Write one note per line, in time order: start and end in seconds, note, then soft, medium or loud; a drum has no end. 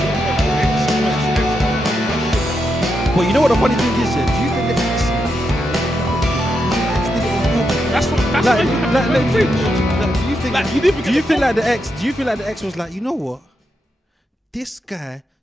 0.00 0.11 G1 loud
0.00 0.13 E2 medium
0.00 0.14 B2 loud
0.00 0.14 E3 loud
0.00 0.14 G3 medium
0.00 0.15 B3 loud
0.00 0.10 G4 medium
0.00 0.15 G4 loud
0.00 0.10 B4 medium
0.00 0.10 D5 medium
0.00 0.12 E5 loud
0.14 0.35 E1 loud
0.14 0.38 E2 medium
0.14 0.38 B2 medium
0.14 0.38 E3 medium
0.14 0.38 G3 medium
0.14 0.38 B3 medium
0.14 0.34 G4 medium
0.14 0.38 G4 loud
0.14 0.34 B4 medium
0.14 0.34 E5 medium
0.14 0.37 G5 loud
0.14 crash medium
0.38 0.59 D2 medium
0.38 0.63 D3 loud
0.38 0.63 A3 medium
0.38 0.64 D4 loud
0.38 0.59 F#4 medium
0.38 0.64 F#4 loud
0.38 0.59 A4 medium
0.38 0.59 D5 loud
0.38 1.80 F#5 loud
0.38 kick loud
0.38 crash medium
0.63 0.83 D2 medium
0.63 0.87 D3 loud
0.63 0.87 A3 medium
0.63 0.87 D4 loud
0.63 0.83 F#4 medium
0.63 0.88 F#4 medium
0.63 0.83 A4 medium
0.63 0.83 B4 medium
0.63 kick medium
0.63 crash medium
0.87 1.08 D2 medium
0.87 1.11 D3 medium
0.87 1.12 A3 loud
0.87 1.12 D4 loud
0.87 1.07 F#4 medium
0.87 1.12 F#4 loud
0.87 1.07 A4 medium
0.87 1.07 D5 medium
0.87 snare loud
0.87 crash medium
1.11 1.31 D2 medium
1.11 1.35 D3 medium
1.11 1.35 A3 medium
1.11 1.35 D4 medium
1.11 1.31 F#4 medium
1.11 1.35 F#4 medium
1.11 1.31 A4 medium
1.11 1.31 D5 loud
1.11 crash medium
1.35 1.56 A1 medium
1.35 1.59 D3 loud
1.35 1.60 A3 loud
1.35 1.60 D4 loud
1.35 1.55 F#4 loud
1.35 1.61 F#4 loud
1.35 1.55 A4 loud
1.35 1.55 D5 loud
1.35 kick loud
1.35 crash medium
1.60 1.80 D2 medium
1.60 1.83 D3 medium
1.60 1.83 A3 medium
1.60 1.84 D4 medium
1.60 1.79 F#4 medium
1.60 1.84 F#4 medium
1.60 1.80 A4 medium
1.60 1.80 B4 loud
1.60 kick medium
1.60 crash medium
1.83 2.04 A2 medium
1.83 2.07 D3 medium
1.83 2.08 A3 medium
1.83 2.08 D4 medium
1.83 2.03 F#4 medium
1.83 2.08 F#4 loud
1.83 2.04 A4 medium
1.83 2.03 E5 medium
1.83 snare loud
1.83 crash medium
2.08 2.28 D#2 medium
2.08 2.31 D3 medium
2.08 2.32 A3 medium
2.08 2.32 D4 medium
2.08 2.28 F#4 medium
2.08 2.32 F#4 medium
2.08 2.28 A4 medium
2.08 2.28 D5 loud
2.08 snare soft
2.08 crash medium
2.32 2.78 E1 medium
2.32 2.81 E2 medium
2.32 2.81 B2 medium
2.32 2.81 E3 loud
2.32 2.52 G4 loud
2.32 2.52 B4 loud
2.32 2.52 E5 loud
2.32 kick loud
2.32 crash loud
2.56 2.76 G4 medium
2.56 2.76 B4 medium
2.56 2.76 E5 loud
2.56 2.81 E5 medium
2.81 3.26 A#1 medium
2.81 3.29 A#2 loud
2.81 3.30 F3 loud
2.81 3.30 A#3 loud
2.81 3.01 F4 medium
2.81 3.01 A#4 medium
2.81 3.01 F5 medium
2.81 3.06 G5 medium
2.81 snare loud
2.81 open hi-hat medium
3.06 3.25 F4 medium
3.06 3.25 A#4 medium
3.06 3.25 F5 medium
3.06 3.76 A5 medium
3.06 kick medium
3.30 3.53 E1 medium
3.30 3.54 E2 medium
3.30 3.54 B2 loud
3.30 3.54 E3 loud
3.30 3.50 G4 medium
3.30 3.50 B4 medium
3.30 3.50 E5 medium
3.30 open hi-hat medium
3.54 3.77 D2 medium
3.54 3.78 D3 medium
3.54 3.78 A3 medium
3.54 3.78 D4 loud
3.54 3.74 G4 medium
3.54 3.74 B4 medium
3.54 3.74 F#5 medium
3.54 kick medium
3.78 4.24 E1 medium
3.78 4.27 E2 medium
3.78 4.27 B2 medium
3.78 4.27 E3 loud
3.78 3.98 G4 medium
3.78 3.98 B4 medium
3.78 3.98 D5 loud
3.78 4.04 B5 medium
3.78 snare loud
3.78 open hi-hat medium
4.03 4.22 G4 medium
4.03 4.23 B4 medium
4.03 4.23 E5 medium
4.03 4.51 G5 medium
4.27 4.73 E1 medium
4.27 4.76 E2 medium
4.27 4.77 B2 loud
4.27 4.77 E3 loud
4.27 4.47 G4 medium
4.27 4.47 B4 medium
4.27 4.47 E5 loud
4.27 kick loud
4.27 open hi-hat medium
4.52 4.71 G4 medium
4.52 4.71 B4 medium
4.52 4.71 D5 loud
4.52 5.23 F5 medium
4.76 5.22 A#1 medium
4.76 5.25 A#2 medium
4.76 5.25 F3 loud
4.76 5.25 A#3 loud
4.76 4.96 F4 medium
4.76 4.96 A#4 medium
4.76 4.96 F5 medium
4.76 snare loud
4.76 open hi-hat medium
5.01 5.20 F4 medium
5.01 5.20 A#4 medium
5.01 5.20 F5 medium
5.01 kick medium
5.25 5.48 E1 medium
5.25 5.49 E2 loud
5.25 5.49 B2 loud
5.25 5.49 E3 loud
5.25 5.44 G4 medium
5.25 5.44 B4 medium
5.25 5.44 E5 loud
5.25 open hi-hat medium
5.49 5.72 D2 loud
5.49 5.73 D3 medium
5.49 5.73 A3 medium
5.49 5.74 D4 loud
5.49 5.69 G4 medium
5.49 5.69 B4 medium
5.49 5.69 E5 medium
5.49 kick medium
5.73 6.19 E1 medium
5.73 6.21 E2 medium
5.73 6.21 B2 medium
5.73 6.22 E3 loud
5.73 5.93 G4 loud
5.73 5.93 B4 loud
5.73 5.93 E5 loud
5.73 snare loud
5.73 open hi-hat medium
5.99 6.18 G4 medium
5.99 6.18 B4 medium
5.99 6.18 F#5 medium
6.08 6.23 B5 medium
6.22 6.68 E1 medium
6.22 6.70 E2 loud
6.22 6.71 B2 medium
6.22 6.71 E3 loud
6.22 6.42 G4 medium
6.22 6.42 B4 medium
6.22 6.42 E5 loud
6.22 6.39 D6 medium
6.22 kick loud
6.22 crash loud
6.39 6.55 A5 medium
6.47 6.66 G4 loud
6.47 6.66 B4 medium
6.47 6.67 D5 loud
6.56 6.71 B5 medium
6.71 7.17 A#1 medium
6.71 7.19 A#2 medium
6.71 7.20 F3 loud
6.71 7.20 A#3 loud
6.71 6.91 F4 medium
6.71 6.91 A#4 medium
6.71 6.91 F5 medium
6.71 6.89 G5 loud
6.71 snare loud
6.71 open hi-hat medium
6.89 7.04 A5 medium
6.95 7.15 F4 medium
6.95 7.15 A#4 medium
6.95 7.15 F5 medium
6.95 kick medium
7.06 7.21 E5 medium
7.19 7.43 E1 medium
7.19 7.44 E2 loud
7.19 7.44 B2 loud
7.19 7.44 E3 loud
7.19 7.39 G4 medium
7.19 7.39 B4 medium
7.19 7.39 E5 medium
7.19 7.38 G5 loud
7.19 open hi-hat medium
7.40 7.54 D5 medium
7.44 7.67 D2 loud
7.44 7.68 D3 loud
7.44 7.68 A3 medium
7.44 7.69 D4 medium
7.44 7.64 G4 medium
7.44 7.64 B4 medium
7.44 7.64 E5 medium
7.44 kick medium
7.57 7.71 E5 medium
7.68 8.14 E1 loud
7.68 8.17 E2 medium
7.68 8.17 B2 medium
7.68 8.17 E3 loud
7.68 7.88 G4 loud
7.68 7.89 B4 medium
7.68 7.86 B4 medium
7.68 7.88 D5 loud
7.68 snare loud
7.68 open hi-hat medium
7.89 8.03 D5 medium
7.93 8.13 G4 medium
7.93 8.13 B4 medium
7.93 8.13 G5 medium
8.06 8.20 A4 medium
8.18 8.63 E1 medium
8.18 8.66 E2 medium
8.18 8.67 B2 loud
8.18 8.67 E3 loud
8.18 8.38 G4 medium
8.18 8.38 B4 medium
8.18 8.35 B4 loud
8.18 8.38 D5 loud
8.18 kick loud
8.18 snare medium
8.38 8.54 G4 medium
8.42 8.62 G4 loud
8.42 8.62 B4 medium
8.42 8.62 E5 medium
8.42 snare medium
8.54 8.68 A4 medium
8.66 9.12 A#1 loud
8.66 9.15 A#2 medium
8.66 9.15 F3 loud
8.66 9.15 A#3 loud
8.66 8.87 F4 medium
8.66 8.87 A#4 medium
8.66 8.87 F5 medium
8.66 high tom medium
8.71 8.85 E4 loud
8.85 9.16 F4 medium
8.90 9.11 F4 medium
8.90 9.11 A#4 medium
8.90 9.10 F5 medium
8.90 high tom medium
9.15 9.39 E1 medium
9.15 9.40 E2 loud
9.15 9.40 B2 loud
9.15 9.40 E3 loud
9.15 9.35 G4 medium
9.15 9.35 B4 medium
9.15 9.35 E5 medium
9.15 mid tom medium
9.28 mid tom medium
9.39 9.63 D2 loud
9.39 9.64 D3 medium
9.39 9.64 A3 medium
9.39 9.64 D4 loud
9.39 9.59 G4 medium
9.39 9.59 B4 medium
9.39 9.59 E5 medium
9.39 mid tom loud
9.53 mid tom medium
9.63 10.11 B1 loud
9.63 10.13 B2 medium
9.63 10.14 F#3 medium
9.63 10.14 B3 medium
9.63 9.84 F#4 loud
9.63 9.84 B4 loud
9.63 9.84 F#5 loud
9.63 mid tom medium
9.78 floor tom medium
9.88 10.09 F#4 medium
9.88 10.09 B4 medium
9.88 10.09 E5 medium
9.88 floor tom loud
10.03 floor tom medium
10.14 10.30 E1 medium
10.14 10.37 E2 medium
10.14 10.38 B2 medium
10.14 10.38 E3 medium
10.14 10.39 G3 loud
10.14 10.39 B3 medium
10.14 10.39 E4 medium
10.14 10.40 G4 medium
10.14 kick loud
10.14 closed hi-hat medium
10.38 10.54 E1 medium
10.38 10.62 E2 medium
10.38 10.61 B2 medium
10.38 10.62 E3 medium
10.38 10.64 G3 medium
10.38 10.62 B3 medium
10.38 10.63 E4 medium
10.38 10.64 G4 medium
10.38 closed hi-hat medium
10.63 10.78 E1 medium
10.63 10.86 E2 medium
10.63 10.86 B2 loud
10.63 10.86 E3 medium
10.63 10.88 G3 loud
10.63 10.87 B3 medium
10.63 10.87 E4 loud
10.63 10.89 G4 loud
10.63 snare medium
10.63 closed hi-hat medium
10.87 11.03 E1 medium
10.87 11.10 E2 medium
10.87 11.10 B2 medium
10.87 11.11 E3 medium
10.87 11.12 G3 medium
10.87 11.12 B3 medium
10.87 11.11 E4 medium
10.87 11.13 G4 medium
10.87 kick medium
10.87 closed hi-hat medium
11.11 11.28 E1 medium
11.11 11.35 E2 medium
11.11 11.35 B2 medium
11.11 11.36 E3 loud
11.11 11.37 G3 loud
11.11 11.37 B3 medium
11.11 11.37 E4 medium
11.11 11.38 G4 loud
11.11 closed hi-hat medium
11.36 11.52 E1 medium
11.36 11.60 E2 medium
11.36 11.61 B2 medium
11.36 11.61 E3 medium
11.36 11.62 G3 medium
11.36 11.61 B3 medium
11.36 11.62 E4 medium
11.36 11.63 G4 medium
11.36 kick medium
11.36 closed hi-hat medium
11.62 11.77 F#1 medium
11.62 11.85 E2 medium
11.62 11.85 B2 medium
11.62 11.85 E3 medium
11.62 11.86 G3 medium
11.62 11.85 B3 loud
11.62 11.86 E4 medium
11.62 11.86 G4 medium
11.62 snare medium
11.62 closed hi-hat medium
11.86 12.02 G1 medium
11.86 12.09 G3 loud
11.86 12.09 A3 medium
11.86 12.10 D4 loud
11.86 12.10 G4 medium
11.86 kick medium
11.86 closed hi-hat medium
12.10 12.27 G1 medium
12.10 12.33 G3 medium
12.10 12.34 A3 medium
12.10 12.34 D4 medium
12.10 12.35 G4 medium
12.10 closed hi-hat medium
12.35 12.51 G1 medium
12.35 12.58 G3 medium
12.35 12.58 A3 medium
12.35 12.59 D4 medium
12.35 12.59 G4 medium
12.35 closed hi-hat medium
12.59 12.76 G1 medium
12.59 12.83 G3 medium
12.59 12.83 A3 medium
12.59 12.84 D4 medium
12.59 12.84 G4 loud
12.59 snare medium
12.59 closed hi-hat medium
12.84 13.01 E2 medium
12.84 13.08 G3 medium
12.84 13.08 A3 medium
12.84 13.09 D4 medium
12.84 13.09 G4 medium
12.84 kick medium
12.84 closed hi-hat soft
13.09 13.40 G1 medium
13.09 13.33 G3 medium
13.09 13.33 A3 medium
13.09 13.34 D4 medium
13.09 13.34 G4 loud
13.09 closed hi-hat medium
13.34 13.57 G3 medium
13.34 13.58 A3 medium
13.34 13.58 D4 medium
13.34 13.58 G4 medium
13.34 kick medium
13.34 closed hi-hat medium
13.58 13.74 D2 medium
13.58 13.83 G3 medium
13.58 13.84 A3 medium
13.58 13.84 D4 medium
13.58 13.85 G4 medium
13.58 snare medium
13.58 closed hi-hat medium
13.84 13.99 D2 medium
13.84 14.07 G3 medium
13.84 14.08 A3 medium
13.84 14.08 D4 medium
13.84 14.08 G4 medium
13.84 closed hi-hat soft